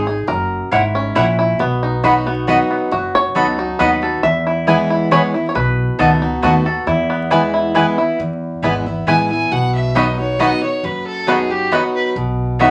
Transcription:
Already playing: upright bass G#1, five-string banjo D#4
0.06 steel-string acoustic guitar D#4 G#4, five-string banjo G#4
0.27 upright bass F#1, steel-string acoustic guitar F#2, five-string banjo A#4
0.71 upright bass G#1, steel-string acoustic guitar G#2, mandolin A#3 E4 C#5 F#5, five-string banjo E4
0.95 five-string banjo C#4
1.15 upright bass A#1, steel-string acoustic guitar A#2, mandolin A#3 E4 C#5 F#5, five-string banjo E4
1.39 five-string banjo E4
1.59 upright bass B1, steel-string acoustic guitar B2, five-string banjo B3
1.83 five-string banjo D#4
2.03 steel-string acoustic guitar F#3 B3 D#4 F#4, mandolin B3 F#4 D#5 B5, five-string banjo F#4
2.26 five-string banjo B3, steel-string acoustic guitar D#4 F#4
2.47 steel-string acoustic guitar F#3 B3 D#4 F#4, mandolin B3 F#4 D#5 B5, five-string banjo F#4
2.71 five-string banjo B3
2.91 upright bass F#1, steel-string acoustic guitar F#2, five-string banjo F#4
3.15 five-string banjo C#5
3.35 upright bass C#2, steel-string acoustic guitar F#3 B3 D#4 F#4, mandolin B3 F#4 D#5 B5, five-string banjo A4
3.58 five-string banjo D#4, steel-string acoustic guitar D#4 F#4
3.79 upright bass D#2, steel-string acoustic guitar F#3 B3 D#4 F#4, mandolin B3 F#4 D#5 B5, five-string banjo B4
4.02 steel-string acoustic guitar D#4 F#4, five-string banjo A4
4.23 upright bass E2, steel-string acoustic guitar E2, five-string banjo E5
4.47 five-string banjo E4
4.67 steel-string acoustic guitar E3 G#3 B3 E4, mandolin B3 E4 B4 G#5, five-string banjo E4
4.90 five-string banjo E4
5.11 steel-string acoustic guitar E3 G#3 B3 E4, mandolin B3 E4 B4 G#5, five-string banjo C#5
5.34 steel-string acoustic guitar B3 E4, five-string banjo E4
5.49 five-string banjo C#5
5.55 upright bass B1, steel-string acoustic guitar B2, five-string banjo B4
5.99 upright bass C#2, steel-string acoustic guitar D#3 A3 B3 F#4, mandolin B3 F#4 D#5 A5, five-string banjo A4
6.22 steel-string acoustic guitar B3 F#4, five-string banjo D#4
6.42 upright bass D#2, steel-string acoustic guitar D#3 A3 B3 F#4, mandolin B3 F#4 D#5 A5, five-string banjo F#4
6.65 steel-string acoustic guitar B3 F#4, five-string banjo A4
6.87 upright bass E2, steel-string acoustic guitar E2, five-string banjo E4
7.10 five-string banjo B3
7.31 steel-string acoustic guitar E3 G#3 B3 E4, mandolin B3 E4 B4 G#5, five-string banjo E4
7.54 five-string banjo E4
7.75 steel-string acoustic guitar E3 G#3 B3 E4, mandolin B3 E4 B4 G#5, five-string banjo E4
7.98 steel-string acoustic guitar B3 E4, five-string banjo E4
8.19 upright bass E2, steel-string acoustic guitar E2
8.62 upright bass G#1, steel-string acoustic guitar E3 G#3 B3 E4, mandolin B3 E4 B4 G#5, five-string banjo B3 E4
8.86 steel-string acoustic guitar B3 E4
9.07 upright bass A1, steel-string acoustic guitar E3 G#3 B3 E4, mandolin B3 E4 B4 G#5, five-string banjo B3 E4, fiddle G#5
9.30 steel-string acoustic guitar B3 E4, fiddle G#5
9.51 upright bass B1, steel-string acoustic guitar B2, fiddle F#5
9.74 fiddle E5
9.95 steel-string acoustic guitar F#3 B3 D#4 F#4, mandolin B3 F#4 D#5 B5, five-string banjo B3 D#4 F#4, fiddle D#5
10.18 steel-string acoustic guitar D#4 F#4, fiddle C#5
10.39 steel-string acoustic guitar F#3 B3 D#4 F#4, mandolin B3 F#4 D#5 B5, five-string banjo B3 D#4 F#4, fiddle D#5
10.62 steel-string acoustic guitar D#4 F#4, fiddle C#5
10.83 upright bass F#1, steel-string acoustic guitar F#2, fiddle B4
11.07 fiddle A4
11.27 steel-string acoustic guitar F#3 B3 D#4 F#4, mandolin B3 F#4 D#5 B5, five-string banjo B3 D#4 F#4, fiddle G#4
11.50 steel-string acoustic guitar D#4 F#4, fiddle G4
11.71 steel-string acoustic guitar F#3 B3 D#4 F#4, mandolin B3 F#4 D#5 B5, five-string banjo B3 D#4 F#4, fiddle F#4
11.95 fiddle B4
12.16 upright bass B1, steel-string acoustic guitar B2
12.59 steel-string acoustic guitar F#3 B3 D#4 F#4, mandolin B3 F#4 D#5 B5, five-string banjo B3 D#4 F#4, fiddle E5

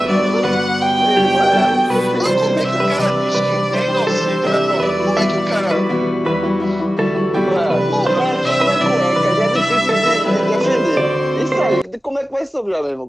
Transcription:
Already playing: fingered electric bass G1, upright piano G3 B3 D4 G4 B4, clean electric guitar B4
0.08 steel-string acoustic guitar G3 B3 D4 F#4, violin D5
0.44 fingered electric bass G1, steel-string acoustic guitar G3 B3 D4 F#4, clean electric guitar B4, violin F#5
0.82 violin G5
0.98 steel-string acoustic guitar B3 D4 F#4
1.16 fingered electric bass F#1, steel-string acoustic guitar G3 B3 D4 F#4, clean electric guitar G4
1.34 steel-string acoustic guitar B3 F#4
1.52 steel-string acoustic guitar G3 B3 D4 F#4, clean electric guitar A4
1.70 steel-string acoustic guitar B3 D4 F#4
1.87 fingered electric bass B1, steel-string acoustic guitar G3 B3 D4 F#4, clean electric guitar B4, violin B4
2.23 fingered electric bass C2, steel-string acoustic guitar C3 E3 G3 D4 G4, upright piano G3 D4 E4 C5, clean electric guitar C5
2.27 violin C5
2.62 fingered electric bass C2, violin E5
2.79 steel-string acoustic guitar G3 D4 G4, clean electric guitar B4
2.97 steel-string acoustic guitar C3 E3 G3 D4 G4, fingered electric bass C3, violin D5
3.34 fingered electric bass C2, steel-string acoustic guitar E3 G3 D4 G4, clean electric guitar B4
3.52 steel-string acoustic guitar G3 D4 G4
3.70 steel-string acoustic guitar E3 G3 D4 G4, violin C5
3.88 steel-string acoustic guitar G3 D4 G4
4.06 steel-string acoustic guitar E3 G3 D4 G4, clean electric guitar A4
4.12 violin C5
4.25 steel-string acoustic guitar G3 D4 G4
4.43 steel-string acoustic guitar C3 E3 G3 D4 G4, clean electric guitar G4, violin E5
4.77 fingered electric bass E2, steel-string acoustic guitar E3, upright piano G3 E4 F#4, clean electric guitar B4
4.81 steel-string acoustic guitar G3 E4 F#4, upright piano B4, violin D5
4.98 steel-string acoustic guitar E3 G3 E4 F#4
5.17 steel-string acoustic guitar E2 B2 E3 G3 E4 F#4, clean electric guitar E5
5.71 steel-string acoustic guitar E3 G3 E4 F#4, clean electric guitar B4
5.89 steel-string acoustic guitar E2 B2 E3 G3 E4 F#4
6.25 fingered electric bass E2, steel-string acoustic guitar E3 G3 E4 F#4, clean electric guitar B4
6.43 steel-string acoustic guitar E3 G3 E4 F#4
6.60 steel-string acoustic guitar E3 G3 E4 F#4
6.79 steel-string acoustic guitar E3 G3 E4 F#4
6.97 fingered electric bass D2, steel-string acoustic guitar E3 G3 E4 F#4, clean electric guitar A4
7.15 steel-string acoustic guitar E3 G3 E4 F#4
7.33 steel-string acoustic guitar E2 B2 E3 G3 E4 F#4, clean electric guitar G4
7.69 fingered electric bass C2, steel-string acoustic guitar E3 G3 D4 E4, upright piano C4 E4 G4, clean electric guitar B4, violin B4
7.73 upright piano D5
7.87 steel-string acoustic guitar G3 D4 E4
8.06 steel-string acoustic guitar C3 E3 G3 D4 E4, clean electric guitar C5, violin C5
8.43 fingered electric bass C2, violin E5
8.61 steel-string acoustic guitar G3 D4 E4, clean electric guitar B4
8.80 steel-string acoustic guitar C3 E3 G3 D4 E4, fingered electric bass C3, violin D5
9.16 fingered electric bass C2, steel-string acoustic guitar E3 G3 D4 E4, clean electric guitar B4
9.34 steel-string acoustic guitar G3 D4 E4
9.52 steel-string acoustic guitar E3 G3 D4 E4, violin E5
9.71 steel-string acoustic guitar G3 D4 E4
9.88 steel-string acoustic guitar E3 G3 D4 E4, clean electric guitar A4
9.93 violin E5
10.06 steel-string acoustic guitar G3 D4 E4
10.24 steel-string acoustic guitar C3 E3 G3 D4 E4, clean electric guitar G4, violin B4
10.60 steel-string acoustic guitar E3 G3 D4, upright piano C4 E4 G4 E5, clean electric guitar B4
10.64 steel-string acoustic guitar E4, violin C5
10.96 fingered electric bass D2, steel-string acoustic guitar D3 A3 C4 F#4, upright piano C4 F#4 A4, clean electric guitar D5
11.00 upright piano D5
11.52 steel-string acoustic guitar A3 C4 F#4, clean electric guitar C5
11.71 steel-string acoustic guitar D3 A3 C4 F#4

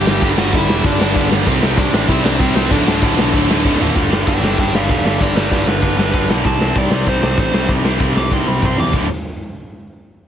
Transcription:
Already playing: distorted electric guitar G2 D3 G3 B3 D4 G4, lead electric guitar G4 G5
0.07 picked electric bass G1, overdriven electric guitar G2 D3 G3, snare
0.22 picked electric bass G1, distorted electric guitar G2 D3 G3 B3 D4 G4, overdriven electric guitar G2 D3 G3, lead electric guitar G4 G5, kick, ride
0.37 picked electric bass G1, overdriven electric guitar G2 D3 G3, lead electric guitar F#4 F#5, snare
0.53 picked electric bass G1, overdriven electric guitar G2 D3 G3, lead electric guitar E4 E5, kick, ride
0.69 picked electric bass E1, overdriven electric guitar G2 D3 G3, snare
0.84 picked electric bass G1, overdriven electric guitar G2 D3 G3, lead electric guitar D4 D5, kick, ride
0.99 picked electric bass G1, overdriven electric guitar G2 D3 G3, distorted electric guitar G2 D3 G3 B3 D4 G4, snare
1.14 picked electric bass G1, distorted electric guitar G2 D3 G3 B3 D4 G4, overdriven electric guitar G2 D3 G3, kick, ride
1.31 picked electric bass G1, overdriven electric guitar G2 D3 G3, snare
1.45 picked electric bass C2, distorted electric guitar C3 G3 C4 E4 G4 C5, overdriven electric guitar C3 G3 C4, kick, ride
1.62 picked electric bass C2, overdriven electric guitar C3 G3 C4, snare
1.77 picked electric bass C2, overdriven electric guitar C3 G3 C4, lead electric guitar D4 D5, kick, ride
1.93 picked electric bass A1, overdriven electric guitar C3 G3 C4, snare
2.07 picked electric bass C2, overdriven electric guitar C3 G3 C4, lead electric guitar E4 E5, kick, ride
2.23 picked electric bass C2, overdriven electric guitar C3 G3 C4, distorted electric guitar C3 G3 C4 E4 G4 C5, lead electric guitar D4 D5, snare
2.39 picked electric bass C2, distorted electric guitar C3 G3 C4 E4 G4 C5, overdriven electric guitar C3 G3 C4, lead electric guitar C4 C5, kick, ride
2.54 picked electric bass C2, overdriven electric guitar C3 G3 C4, lead electric guitar C4 C5, snare
2.69 picked electric bass D1, distorted electric guitar D2 A2 D3 A3 F#4, overdriven electric guitar D2 A2 D3, lead electric guitar D4 D5, kick, ride
2.85 picked electric bass D1, overdriven electric guitar D2 A2 D3, snare
3.01 picked electric bass D1, overdriven electric guitar D2 A2 D3, kick, ride
3.16 picked electric bass B1, overdriven electric guitar D2 A2 D3, snare
3.32 picked electric bass D1, overdriven electric guitar D2 A2 D3, kick, ride
3.48 picked electric bass D1, overdriven electric guitar D2 A2 D3, distorted electric guitar D2 A2 D3 A3 F#4, snare
3.64 picked electric bass D1, distorted electric guitar D2 A2 D3 A3 F#4, overdriven electric guitar D2 A2 D3, kick, snare
3.80 picked electric bass D1, overdriven electric guitar D2 A2 D3, floor tom
3.96 picked electric bass G1, overdriven electric guitar G2 D3 G3, kick, crash
4.10 overdriven electric guitar G2 D3 G3, snare
4.26 picked electric bass G1, overdriven electric guitar G2 D3 G3, lead electric guitar B4 G5, kick, open hi-hat
4.41 picked electric bass G1, overdriven electric guitar G2 D3 G3, lead electric guitar B4 G5, snare
4.58 picked electric bass G1, overdriven electric guitar G2 D3 G3, lead electric guitar B4 G5, kick, open hi-hat
4.73 picked electric bass G1, overdriven electric guitar G2 D3 G3, lead electric guitar D5 F5, snare
4.88 picked electric bass E1, overdriven electric guitar G2 D3 G3, lead electric guitar D5 F5, kick, open hi-hat
5.04 picked electric bass G1, overdriven electric guitar G2 D3 G3, lead electric guitar D5 F5, snare
5.20 picked electric bass G1, overdriven electric guitar G2 D3 G3, lead electric guitar B4 D5, kick, open hi-hat
5.35 picked electric bass G1, overdriven electric guitar G2 D3 G3, lead electric guitar B4 D5, snare
5.51 picked electric bass G1, overdriven electric guitar G2 D3 G3, lead electric guitar B4 D5, kick, open hi-hat
5.66 picked electric bass G1, overdriven electric guitar G2 D3 G3, lead electric guitar B4, snare
5.81 picked electric bass G1, overdriven electric guitar G2 D3 G3, kick, open hi-hat
5.97 picked electric bass G1, overdriven electric guitar G2 D3 G3, snare
6.13 picked electric bass G1, overdriven electric guitar G2 D3 G3, kick, open hi-hat
6.28 picked electric bass B1, overdriven electric guitar G2 D3 G3, snare
6.44 picked electric bass C2, overdriven electric guitar C3 G3 C4, lead electric guitar A5, kick, open hi-hat
6.59 overdriven electric guitar C3 G3 C4, snare
6.75 picked electric bass C2, overdriven electric guitar C3 G3 C4, lead electric guitar D5, kick, open hi-hat
6.90 picked electric bass C2, overdriven electric guitar C3 G3 C4, snare
7.05 picked electric bass C2, overdriven electric guitar C3 G3 C4, lead electric guitar C5, kick, open hi-hat
7.21 picked electric bass C2, overdriven electric guitar C3 G3 C4, snare
7.36 picked electric bass A1, overdriven electric guitar C3 G3 C4, lead electric guitar C5, kick, open hi-hat
7.53 picked electric bass C2, overdriven electric guitar C3 G3 C4, snare
7.68 picked electric bass C2, overdriven electric guitar C3 G3 C4, kick, open hi-hat
7.83 picked electric bass C2, overdriven electric guitar C3 G3 C4, snare
8.00 picked electric bass C2, overdriven electric guitar C3 G3 C4, kick, open hi-hat
8.15 picked electric bass C2, overdriven electric guitar C3 G3 C4, lead electric guitar D6, snare
8.31 picked electric bass C2, overdriven electric guitar C3 G3 C4, lead electric guitar C6, kick, snare
8.47 picked electric bass C2, overdriven electric guitar C3 G3 C4, lead electric guitar B5
8.61 picked electric bass C2, overdriven electric guitar C3 G3 C4, lead electric guitar C6, kick, mid tom
8.78 picked electric bass E2, overdriven electric guitar C3 G3 C4, lead electric guitar D6, floor tom
8.93 picked electric bass D1, overdriven electric guitar D2 A2 D3, kick, crash

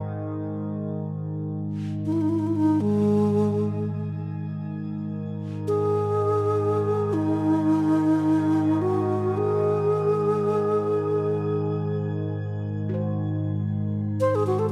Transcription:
Already playing: synth drone G#2 D#3, handpan D#4
2.05 bass flute D#4
2.12 bass flute E4
2.21 bass flute D#4
2.29 bass flute E4
2.39 bass flute D#4
2.47 bass flute E4
2.56 bass flute D#4
2.81 bass flute G#3
4.38 synth drone G#2 D#3
5.67 bass flute G#4
7.13 bass flute D#4
8.82 bass flute F#4
9.37 bass flute G#4
12.89 handpan F#4
12.94 handpan C5
14.20 bass flute C5
14.35 bass flute G#4
14.47 bass flute F#4
14.59 bass flute A4

